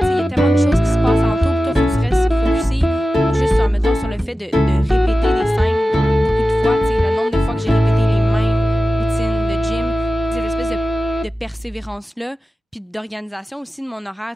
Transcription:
0.01 upright bass F#2, transistor combo organ F#4
0.19 transistor combo organ E4
0.37 upright bass F#2, nylon-string guitar D4 F#4 B4, transistor combo organ D4
0.54 transistor combo organ D4
0.72 upright bass A1, transistor combo organ E4
1.06 nylon-string guitar C#4 E4 A4
1.41 upright bass E2
1.75 upright bass B1, nylon-string guitar C#4 E4 A4
1.93 upright bass A1
2.11 upright bass A1, transistor combo organ F#4
2.31 transistor combo organ E4
2.45 nylon-string guitar C#4 E4 A4
2.63 upright bass A1
2.81 upright bass E2, transistor combo organ E4
3.14 upright bass C#2, nylon-string guitar C#4 E4 A4
3.35 transistor combo organ A4
3.51 upright bass A1
3.83 nylon-string guitar C#4 E4 A4
4.02 upright bass A1
4.19 upright bass E2
4.52 upright bass C#2, nylon-string guitar C#4 E4 A4
4.89 upright bass A1, transistor combo organ F#4
5.07 transistor combo organ E4
5.22 nylon-string guitar C#4 E4 A4, transistor combo organ F#4
5.40 upright bass A1, transistor combo organ G#4
5.58 upright bass E2, transistor combo organ A4
5.93 upright bass C#2, nylon-string guitar C#4 E4 A4
6.28 upright bass A1
6.63 nylon-string guitar C#4 E4 A4
6.81 upright bass A1
6.98 upright bass E2
7.32 upright bass F#1, nylon-string guitar C#4 E4 A4
7.50 upright bass G#1
7.67 upright bass A1, nylon-string guitar C#4 E4 A4, transistor combo organ E4

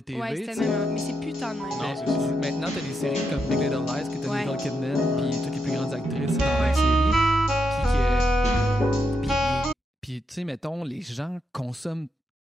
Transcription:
0.57 upright piano C#2 C#3
0.61 upright piano E3 B3, open hi-hat
0.66 upright piano F#4 D#5
0.98 closed hi-hat
1.34 open hi-hat
1.60 upright piano B5
1.70 upright piano G#5, closed hi-hat
1.83 upright piano F#5
1.96 upright piano E5
2.06 upright piano C#2 C#3 E3 B3 F#4 D#5, open hi-hat
2.43 closed hi-hat
2.65 snare, open hi-hat
2.79 open hi-hat
3.00 upright piano C#3 G#3 D#4 E4 C#5
3.15 snare, closed hi-hat
3.38 kick, open hi-hat
3.49 upright piano C#2 C#3 E3 B3 F#4 D#5, open hi-hat
3.87 closed hi-hat
4.10 open hi-hat
4.23 open hi-hat
4.45 upright piano D#3 F#3 C#4 G#4 E5
4.59 closed hi-hat
4.93 upright piano C#2 C#3 E3 B3 F#4, open hi-hat
4.98 upright piano D#5
5.32 closed hi-hat
5.55 open hi-hat
5.66 upright piano D#3 F#3 C#4 G#4 E5, open hi-hat
6.04 mid tom
6.15 mid tom
6.28 mid tom
6.39 upright bass C#2, tenor saxophone C#4, kick, ride
6.75 tenor saxophone D#4, closed hi-hat
7.10 upright bass G#1, tenor saxophone E4, open hi-hat
7.48 tenor saxophone C#4, closed hi-hat
7.82 upright bass E1, tenor saxophone B3, open hi-hat
8.20 closed hi-hat
8.44 snare
8.54 upright bass G#1, open hi-hat
8.80 upright piano D#3 G#3 C#4 F#4 B4
8.93 closed hi-hat
9.27 upright bass E1, tenor saxophone C#4, open hi-hat
9.63 tenor saxophone D#4, closed hi-hat

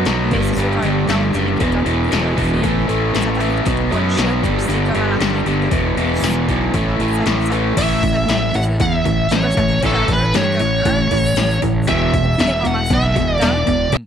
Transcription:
0.05 fingered electric bass B1, overdriven electric guitar B2 F#3 B3, snare, open hi-hat
0.31 fingered electric bass G1, overdriven electric guitar G2 D3 G3, kick, open hi-hat
0.56 fingered electric bass G1, overdriven electric guitar G2 D3 G3, open hi-hat
0.82 fingered electric bass G1, overdriven electric guitar G2 D3 G3, open hi-hat
1.08 fingered electric bass G1, overdriven electric guitar G2 D3 G3, snare, open hi-hat
1.35 fingered electric bass F#1, overdriven electric guitar G2 D3 G3, open hi-hat
1.60 fingered electric bass E1, overdriven electric guitar E2 B2 E3, kick, open hi-hat
1.85 fingered electric bass E1, overdriven electric guitar E2 B2 E3, open hi-hat
2.11 fingered electric bass E1, overdriven electric guitar E2 B2 E3, snare, open hi-hat
2.36 fingered electric bass E1, overdriven electric guitar E2 B2 E3, kick, open hi-hat
2.62 fingered electric bass A1, overdriven electric guitar A2 E3 A3, kick, open hi-hat
2.88 fingered electric bass A1, overdriven electric guitar A2 E3 A3, open hi-hat
3.14 fingered electric bass A1, overdriven electric guitar A2 E3 A3, snare, open hi-hat
3.40 overdriven electric guitar A2 E3 A3, open hi-hat
3.65 fingered electric bass B1, overdriven electric guitar B2 F#3 B3, kick, open hi-hat
3.91 fingered electric bass F#2, overdriven electric guitar B2 F#3 B3, open hi-hat
4.16 fingered electric bass B1, overdriven electric guitar B2 F#3 B3, snare, open hi-hat
4.42 fingered electric bass G1, overdriven electric guitar G2 D3 G3, kick, open hi-hat
4.68 fingered electric bass G1, overdriven electric guitar G2 D3 G3, open hi-hat
4.83 snare
4.94 fingered electric bass G1, overdriven electric guitar G2 D3 G3, open hi-hat
5.20 fingered electric bass G1, overdriven electric guitar G2 D3 G3, snare, open hi-hat
5.46 fingered electric bass G1, overdriven electric guitar G2 D3 G3, open hi-hat
5.71 fingered electric bass E1, overdriven electric guitar E2 B2 E3, kick, open hi-hat
5.96 fingered electric bass E1, overdriven electric guitar E2 B2 E3, open hi-hat
6.22 fingered electric bass E1, overdriven electric guitar E2 B2 E3, snare, open hi-hat
6.48 fingered electric bass B1, overdriven electric guitar E2 B2 E3, kick, open hi-hat
6.74 fingered electric bass A1, overdriven electric guitar A2 E3 A3, kick, open hi-hat
6.88 snare
6.99 fingered electric bass A1, overdriven electric guitar A2 E3 A3, open hi-hat
7.26 fingered electric bass A1, overdriven electric guitar A2 E3 A3, snare, open hi-hat
7.51 overdriven electric guitar A2 E3 A3, open hi-hat
7.77 fingered electric bass A1, overdriven electric guitar A2 E3 A3, lead electric guitar E5, kick, open hi-hat, crash
8.03 overdriven electric guitar A2 E3, kick, open hi-hat
8.28 fingered electric bass A1, overdriven electric guitar A2 E3, lead electric guitar E5, snare, open hi-hat
8.43 snare
8.54 fingered electric bass A1, overdriven electric guitar A2 E3, lead electric guitar F#5, open hi-hat
8.80 fingered electric bass E2, overdriven electric guitar A2 E3, lead electric guitar E5, kick, open hi-hat
8.94 snare
9.05 fingered electric bass A1, overdriven electric guitar A2 E3, kick, open hi-hat
9.31 fingered electric bass A1, overdriven electric guitar A2 E3, lead electric guitar C#5, snare, open hi-hat
9.57 fingered electric bass A1, overdriven electric guitar A2 E3, kick, open hi-hat
9.83 fingered electric bass A1, overdriven electric guitar A2 E3 A3, lead electric guitar A4, kick, open hi-hat
10.08 fingered electric bass A1, overdriven electric guitar A2 E3, kick, open hi-hat
10.13 lead electric guitar B4
10.34 fingered electric bass G2, overdriven electric guitar A2 E3, lead electric guitar C#5, snare, open hi-hat
10.59 fingered electric bass A1, overdriven electric guitar A2 E3, open hi-hat
10.85 fingered electric bass A1, overdriven electric guitar A2 E3, kick, open hi-hat
11.11 fingered electric bass A1, overdriven electric guitar A2 E3, kick, open hi-hat
11.36 fingered electric bass A1, overdriven electric guitar A2 E3, snare, open hi-hat
11.62 fingered electric bass A1, overdriven electric guitar A2 E3, kick, open hi-hat
11.87 fingered electric bass E1, overdriven electric guitar E2 B2 E3, lead electric guitar E5, kick, open hi-hat
12.13 overdriven electric guitar E2 B2, kick, open hi-hat
12.39 fingered electric bass E1, overdriven electric guitar E2 B2, lead electric guitar E5, snare, open hi-hat
12.64 fingered electric bass E1, overdriven electric guitar E2 B2, lead electric guitar F#5, open hi-hat
12.90 fingered electric bass B1, overdriven electric guitar E2 B2, lead electric guitar E5, kick, open hi-hat
13.05 snare
13.15 fingered electric bass E1, overdriven electric guitar E2 B2, kick, open hi-hat
13.41 fingered electric bass E1, overdriven electric guitar E2 B2, lead electric guitar D5, snare, open hi-hat
13.66 fingered electric bass E1, overdriven electric guitar E2 B2, kick, open hi-hat
13.92 fingered electric bass E1, overdriven electric guitar E2 B2 E3, kick, open hi-hat

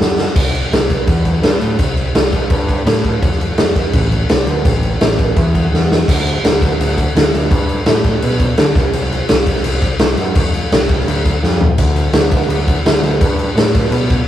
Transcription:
0.01 picked electric bass F#2, snare
0.18 snare
0.35 picked electric bass C2, kick, crash
0.47 snare
0.55 crash
0.72 picked electric bass C2, snare, crash
0.90 kick, crash
1.07 picked electric bass E2, kick, crash
1.25 kick, crash
1.42 picked electric bass G2, snare, crash
1.60 picked electric bass A2, crash
1.79 picked electric bass C2, kick, crash
1.97 crash
2.14 picked electric bass C2, snare, crash
2.33 kick, crash
2.50 picked electric bass G2, kick, crash
2.69 kick, crash
2.86 picked electric bass A2, snare, crash
3.04 kick, crash
3.22 picked electric bass F1, kick, crash
3.32 snare
3.41 crash
3.58 picked electric bass F1, snare, crash
3.76 kick, crash
3.93 picked electric bass A1, kick, crash
4.12 kick, crash
4.29 picked electric bass C2, snare, crash
4.46 picked electric bass D2, crash
4.65 picked electric bass A1, kick, crash
4.83 crash
5.01 picked electric bass A1, snare, crash
5.19 kick, crash
5.36 picked electric bass E2, kick, crash
5.55 kick, crash
5.72 picked electric bass E2, snare
5.92 snare
6.08 picked electric bass D2, kick, crash
6.27 crash
6.44 picked electric bass D2, snare, crash
6.62 kick, crash
6.79 picked electric bass D2, crash
6.98 kick, crash
7.16 picked electric bass D2, snare, crash
7.33 picked electric bass D2, snare, crash
7.50 picked electric bass G2, kick, crash
7.69 crash
7.86 picked electric bass A2, snare, crash
8.04 kick, crash
8.22 picked electric bass B2, crash
8.40 kick, crash
8.57 picked electric bass D3, snare, crash
8.75 picked electric bass C2, kick, snare, crash
8.93 picked electric bass C2, crash
9.12 crash
9.29 picked electric bass C2, snare, crash
9.46 kick, crash
9.56 snare
9.64 picked electric bass C2, crash
9.82 kick, crash
9.99 picked electric bass C2, snare, crash
10.17 picked electric bass F#2, crash
10.35 picked electric bass F1, kick, crash
10.54 crash
10.72 picked electric bass C2, snare, crash
10.89 kick, crash
11.00 snare
11.07 picked electric bass D2, crash
11.25 kick, crash
11.43 picked electric bass F2, snare
11.61 floor tom
11.78 picked electric bass D2, kick, splash, crash
11.96 crash
12.13 picked electric bass D2, snare, crash
12.31 kick, crash
12.42 snare
12.48 picked electric bass D2, crash
12.68 kick, crash
12.86 picked electric bass D2, snare, crash
13.02 picked electric bass D2, snare, crash
13.20 picked electric bass G2, kick, crash
13.39 crash
13.56 picked electric bass A2, snare, crash
13.75 kick, crash
13.85 snare
13.91 picked electric bass B2, crash
14.10 kick, crash

